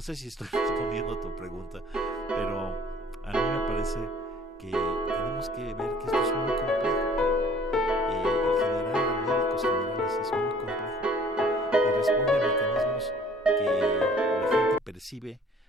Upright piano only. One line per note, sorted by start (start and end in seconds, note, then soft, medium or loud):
5.79 6.09 G#4 medium
6.07 6.14 A4 soft
6.14 6.70 G#4 medium
6.68 7.20 C#5 medium
7.18 7.69 B4 medium
7.73 8.25 A4 medium
8.25 8.42 B4 medium
8.44 8.95 B4 medium
8.94 9.30 G#4 medium
9.27 9.60 B4 medium
9.64 9.99 B4 medium
9.99 10.34 A4 medium
10.33 11.33 G#4 medium
11.39 11.74 G#4 medium
11.73 12.28 B4 medium
12.28 12.79 C#5 medium
12.76 13.68 D#5 medium
13.67 14.02 C#5 medium
14.01 14.42 C5 medium
14.43 14.50 B4 medium
14.52 14.78 A4 medium